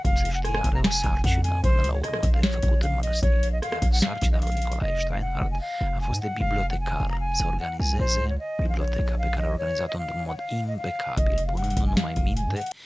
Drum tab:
HH |x-----------x-----------x-----------x-----------x-----------x-----------x-----------x-----------|x-----------x-----------x-----------x-----------x-----------x-----------x-----------x-----------|x-----------x-----------x-----------x-----------x-----------x-----------x--x--x--x--x-----x-----|------------------------------------------------------------------------------------------------|
SD |------------------------r-----r-----------------o-----------------------------------------------|------------------------r-----r-----------------o-----------------------------------------------|------------------------r-----r-----------------o-----------------------------------------------|------------------------------------------------------------------------------------------------|
BD |o-----------------------------------o-----------------------o-----------o-----------------------|o-----------------------------------o-----------------------o-----------------------------------|o-----------------------------------o-----------------------o-----------------------------------|------------------------------------------------------------------------------------------------|

HH |------------------------------------------------------------------------------------------------|------------------------------------------------------------------------------------------------|------------------------------------------------------------------------------------------------|x-----------x-----------x---x---x---x-----------x-----------x-----------x-----------x--x--x-----|
SD |------------------------------------------------------------------------------------------------|------------------------------------------------------------------------------------------------|------------------------------------------------------------------------------------------------|------------------------------------------------o-----------------------------------------------|
BD |------------------------------------------------------------------------------------------------|------------------------------------------------------------------------------------------------|------------------------------------------------------------------------------------------------|o-----------------------------------o-----------------------o-----------------------------------|